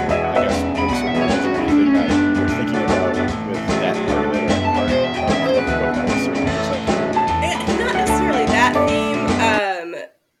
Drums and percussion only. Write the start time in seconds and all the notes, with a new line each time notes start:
0.09 kick, snare, closed hi-hat
0.35 snare, closed hi-hat
0.49 kick, snare, closed hi-hat
0.75 snare, closed hi-hat
0.88 kick, snare, closed hi-hat
1.14 snare, closed hi-hat
1.28 kick, snare, closed hi-hat
1.54 snare, closed hi-hat
1.68 kick, snare, closed hi-hat
1.95 snare, closed hi-hat
2.08 kick, snare, closed hi-hat
2.34 snare, closed hi-hat
2.48 kick, snare, closed hi-hat
2.74 snare, closed hi-hat
2.88 kick, snare, closed hi-hat
3.14 snare, closed hi-hat
3.28 kick, snare, closed hi-hat
3.54 snare, closed hi-hat
3.68 kick, snare, closed hi-hat
3.94 snare, closed hi-hat
4.08 kick, snare, closed hi-hat
4.33 snare, closed hi-hat
4.48 kick, snare, closed hi-hat
4.74 snare, closed hi-hat
4.88 kick, snare, closed hi-hat
5.14 snare, closed hi-hat
5.28 kick, snare, closed hi-hat
5.53 snare, closed hi-hat
5.67 kick, snare, closed hi-hat
5.94 snare, closed hi-hat
6.07 kick, snare, closed hi-hat
6.34 snare
6.42 floor tom
6.47 kick, snare, crash
6.73 snare, ride
6.87 kick, snare, ride
7.13 snare, ride
7.27 kick, snare, ride
7.53 snare, ride
7.67 kick, snare, ride
7.92 snare, ride
8.07 kick, snare, ride
8.33 snare, ride
8.47 kick, snare, ride
8.73 snare, ride
8.87 kick, snare, ride
9.14 snare, ride
9.27 kick, snare, ride
9.54 snare, ride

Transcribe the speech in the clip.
I guess books or movies or anything that you were thinking about with that part of it or any part of, of the book, not necessarily just that theme? Eh, not necessarily that theme. Um,